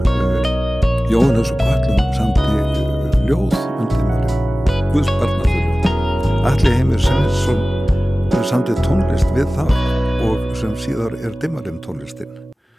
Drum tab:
CC |------|------|------|------|
HH |xxxxxx|xxxxxx|xxxxxx|xxxxxx|
SD |---o--|---o--|---o--|---o--|
BD |o-o--o|o-o---|o-o--o|o-o--o|

CC |x-----|
HH |------|
SD |------|
BD |o-----|